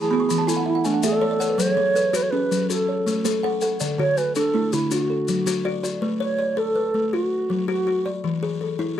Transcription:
Already playing: kalimba A3 E4 G#4, native american-style wooden flute G#4
0.02 kalimba A5
0.11 kalimba B3 F#4 B5
0.20 kalimba C#6
0.29 kalimba E3 B5, maracas
0.38 kalimba A5
0.47 kalimba E4 A4 G#5, native american-style wooden flute E4, maracas
0.57 kalimba F#5
0.66 native american-style wooden flute E4, kalimba E5
0.75 kalimba F#5
0.84 kalimba A3 G#5, native american-style wooden flute D4, maracas
0.94 kalimba F#5
1.03 kalimba A3 A4 E5, native american-style wooden flute G#4, maracas
1.12 native american-style wooden flute A4, kalimba D5
1.22 kalimba A4 C#5
1.31 kalimba D5
1.40 kalimba A4 C#5 F#5, maracas
1.49 kalimba B4
1.58 kalimba F#3 A4, native american-style wooden flute C5, maracas
1.68 kalimba G#4, native american-style wooden flute C#5
1.77 kalimba F#3 A4
1.95 kalimba A4 B4, maracas
2.13 kalimba F#4 C#5, native american-style wooden flute B4, maracas
2.23 native american-style wooden flute C#5
2.31 kalimba C#4 G#4, native american-style wooden flute B4
2.51 kalimba F#3, maracas
2.70 kalimba F#4 A4, native american-style wooden flute A4, maracas
2.89 kalimba C#5
3.06 kalimba A3, maracas
3.25 kalimba A3 A4, maracas
3.43 kalimba A4 F#5
3.61 kalimba A4 F#5, maracas
3.80 kalimba D3 D5, maracas
3.98 kalimba D3 F#4, native american-style wooden flute C#5
4.17 kalimba F#4 G#5, native american-style wooden flute B4, maracas
4.35 kalimba D4 A4, native american-style wooden flute A4, maracas
4.54 kalimba A3 E4
4.73 kalimba D3, native american-style wooden flute E4, maracas
4.91 kalimba D4 F#4, native american-style wooden flute F#4, maracas
5.10 kalimba A4
5.28 kalimba F#3, maracas
5.46 kalimba F#3 F#4, maracas
5.65 kalimba F#4 D5
5.83 kalimba F#4 D5, maracas
6.02 kalimba A3 B4
6.20 kalimba C#5, native american-style wooden flute C#5
6.39 kalimba D5
6.57 kalimba A4, native american-style wooden flute A4
6.75 kalimba B4
6.94 kalimba A3
7.13 kalimba F#4, native american-style wooden flute F#4
7.50 kalimba F#3
7.68 kalimba F#4, native american-style wooden flute F#4
7.87 kalimba F#4
8.06 kalimba D5
8.24 kalimba E3
8.43 kalimba G#4
8.61 kalimba A4
8.79 kalimba E4

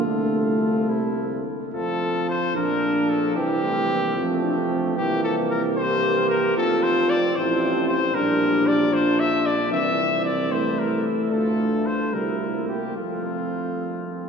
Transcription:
Already playing: trombone D3, trumpet F4
0.04 tuba C2, french horn A3, trumpet A4
0.89 trombone C3, trumpet E4
1.73 tuba F2, trombone F3, trumpet F4 A4
2.29 trumpet C5
2.56 tuba A#1, trombone F3, french horn D4, trumpet D4 A#4
3.10 trumpet A4
3.36 tuba C2, trombone E3, trumpet C4 G4, french horn E4
3.63 french horn A3
3.90 french horn A#3
4.17 tuba F2, trombone F3, trumpet A3, french horn C4
4.44 french horn D4
4.71 french horn C4
4.98 tuba C2, trombone E3, trumpet A#3 G4, french horn E4
5.24 trumpet A4
5.50 trumpet A#4
5.77 trombone E3, trumpet A#3 C5, french horn G4
6.29 trumpet A#4
6.57 tuba F1, trombone F3, trumpet C4 A4, french horn F4
6.83 trumpet C5
7.10 trumpet D5
7.36 tuba A1, trombone F3, trumpet C4 C5, french horn E4
7.88 trumpet C5
8.14 tuba A#1, trombone G3, trumpet D4 A#4, french horn D4
8.67 trumpet D5
8.94 trombone F3, trumpet D4 C5
9.20 trumpet E5
9.46 trumpet D5
9.71 tuba C2, trombone E3, french horn C4, trumpet C4 E5
10.25 trumpet D5
10.51 trombone E3, french horn A3, trumpet E4 C5
10.79 trumpet A#4
11.31 tuba D2, trombone A3, trumpet F4 A4
11.86 trumpet C5
12.12 tuba C2, french horn G3, trombone C4, trumpet E4 A#4
12.54 trombone A#3
12.68 trumpet G4
12.96 tuba F2, french horn A3, trombone A3, trumpet C4 F4

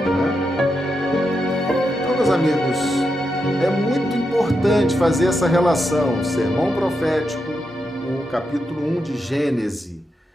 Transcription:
0.04 upright piano F#2, steel-string acoustic guitar F#3 C#4 F#4 A#4, string section C#4 F#4 A#4 F#5, grand piano A#4
0.58 upright piano C#3, steel-string acoustic guitar C#4 F#4 A#4, grand piano C#5
1.12 steel-string acoustic guitar F#3 C#4 F#4 A#4, upright piano A#3
1.67 upright piano C#4, steel-string acoustic guitar C#4 F#4 A#4, grand piano C5
2.24 upright piano C#3, steel-string acoustic guitar F#3 C#4 F#4 A#4, grand piano A#4
2.82 upright piano C#4
3.42 upright piano C#3, steel-string acoustic guitar F#3 C#4 F#4 A#4
4.03 upright piano A#3, steel-string acoustic guitar C#4 F#4 A#4
4.49 upright piano A#1
4.56 upright piano F2
4.63 steel-string acoustic guitar A#2, upright piano D3, string section F4 A#4 D5
4.67 steel-string acoustic guitar D3 F3, upright piano A#3, string section C4, grand piano A#4
4.71 steel-string acoustic guitar C4 D4
4.75 upright piano C4, steel-string acoustic guitar A#4
4.84 upright piano F4

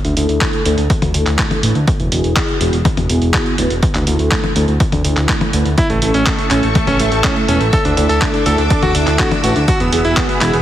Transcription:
0.05 analog synth bass D2, closed hi-hat
0.17 analog synth bass D2, analog polysynth A3 D4 E4 A4, closed hi-hat
0.29 analog synth bass D2, closed hi-hat
0.41 kick, clap, closed hi-hat
0.53 closed hi-hat
0.65 analog synth bass D2, analog polysynth A3 D4 E4 A4, closed hi-hat
0.78 analog synth bass D2, closed hi-hat
0.90 kick, closed hi-hat
1.02 analog synth bass D2, closed hi-hat, high tom
1.14 analog synth bass D2, analog polysynth A3 D4 E4 A4, closed hi-hat
1.27 analog synth bass D2, clap, closed hi-hat
1.39 kick, clap, closed hi-hat
1.51 closed hi-hat, high tom
1.63 analog synth bass A1, analog polysynth A3 D4 E4 B4, closed hi-hat
1.75 analog synth bass D2, closed hi-hat
1.88 kick, closed hi-hat
2.00 analog synth bass E1, closed hi-hat
2.12 analog synth bass E1, analog polysynth B3 E4 F#4 G#4, closed hi-hat
2.24 analog synth bass E1, closed hi-hat
2.36 kick, clap, closed hi-hat
2.49 closed hi-hat
2.61 analog synth bass E1, analog polysynth B3 E4 F#4 G#4, closed hi-hat
2.73 analog synth bass E1, closed hi-hat
2.85 kick, closed hi-hat, high tom
2.97 analog synth bass E1, closed hi-hat, high tom
3.09 analog synth bass E1, analog polysynth B3 E4 F#4 G#4, closed hi-hat
3.22 analog synth bass E1, closed hi-hat
3.34 kick, clap, closed hi-hat
3.46 closed hi-hat
3.58 analog synth bass D1, analog polysynth B3 E4 F#4 B4, closed hi-hat
3.70 analog synth bass E1, closed hi-hat
3.83 kick, closed hi-hat
3.95 analog synth bass D2, clap, closed hi-hat
4.07 analog synth bass D2, analog polysynth A3 D4 E4 A4, closed hi-hat
4.19 analog synth bass D2, closed hi-hat
4.31 kick, clap, closed hi-hat
4.44 closed hi-hat, high tom
4.56 analog synth bass D2, analog polysynth A3 D4 E4 A4, closed hi-hat
4.68 analog synth bass D2, closed hi-hat
4.80 kick, closed hi-hat
4.92 analog synth bass D2, closed hi-hat, high tom
5.05 analog synth bass D2, analog polysynth A3 D4 E4 A4, closed hi-hat
5.17 analog synth bass D2, clap, closed hi-hat
5.29 kick, clap, closed hi-hat
5.41 closed hi-hat, high tom
5.53 analog synth bass D2, analog polysynth A3 D4 E4 B4, closed hi-hat
5.65 analog synth bass D2, closed hi-hat
5.78 electric grand piano E4, string machine A4 E5 C#6 E6, kick, closed hi-hat
5.90 analog synth bass A1, electric grand piano A3, closed hi-hat
6.02 analog synth bass A1, electric grand piano A3, analog polysynth A3 C#4 E4 A4, closed hi-hat
6.14 analog synth bass A1, electric grand piano C#4, closed hi-hat
6.26 electric grand piano A3, kick, clap, closed hi-hat
6.39 electric grand piano A3, closed hi-hat
6.51 analog synth bass A1, analog polysynth A3 C#4 E4 A4, electric grand piano C#4, clap, closed hi-hat
6.63 analog synth bass A1, electric grand piano A3, closed hi-hat
6.75 electric grand piano A3, kick, closed hi-hat, high tom
6.87 analog synth bass A1, electric grand piano C#4, closed hi-hat, high tom
7.00 analog synth bass A1, electric grand piano A3, analog polysynth A3 C#4 E4 A4, closed hi-hat
7.12 analog synth bass A1, electric grand piano A3, closed hi-hat
7.24 electric grand piano C#4, kick, clap, closed hi-hat
7.36 electric grand piano A3, closed hi-hat
7.48 analog synth bass E1, analog polysynth A3 C#4 E4 B4, electric grand piano C#4, closed hi-hat
7.61 analog synth bass A1, electric grand piano A3, closed hi-hat
7.73 string machine A4 D6, electric grand piano A4, kick, closed hi-hat
7.85 analog synth bass D2, electric grand piano D4, closed hi-hat
7.97 analog synth bass D2, analog polysynth A3 D4 E4 A4, electric grand piano D4, closed hi-hat
8.09 analog synth bass D2, electric grand piano A4, closed hi-hat
8.21 electric grand piano D4, kick, clap, closed hi-hat
8.34 electric grand piano D4, closed hi-hat
8.46 analog synth bass D2, analog polysynth A3 D4 E4 A4, electric grand piano A4, closed hi-hat
8.58 analog synth bass D2, electric grand piano D4, closed hi-hat
8.70 electric grand piano D4, kick, closed hi-hat
8.83 analog synth bass D2, electric grand piano F#4, closed hi-hat, high tom
8.95 analog synth bass D2, analog polysynth A3 D4 E4 A4, electric grand piano D4, closed hi-hat
9.07 analog synth bass D2, electric grand piano D4, clap, closed hi-hat
9.19 electric grand piano F#4, kick, clap, closed hi-hat
9.31 electric grand piano D4, closed hi-hat, high tom
9.44 analog synth bass A1, analog polysynth A3 D4 E4 B4, electric grand piano F#4, closed hi-hat
9.56 analog synth bass D2, electric grand piano D4, closed hi-hat
9.68 electric grand piano F#4, string machine G#4 F#5 B5, kick, closed hi-hat
9.80 analog synth bass E1, electric grand piano B3, closed hi-hat
9.92 analog synth bass E1, analog polysynth B3 E4 F#4 G#4, electric grand piano B3, closed hi-hat
10.05 analog synth bass E1, electric grand piano E4, closed hi-hat
10.17 electric grand piano B3, kick, clap, closed hi-hat
10.29 electric grand piano B3, closed hi-hat
10.41 analog synth bass E1, analog polysynth B3 E4 F#4 G#4, electric grand piano E4, clap, closed hi-hat
10.53 analog synth bass E1, electric grand piano B3, closed hi-hat

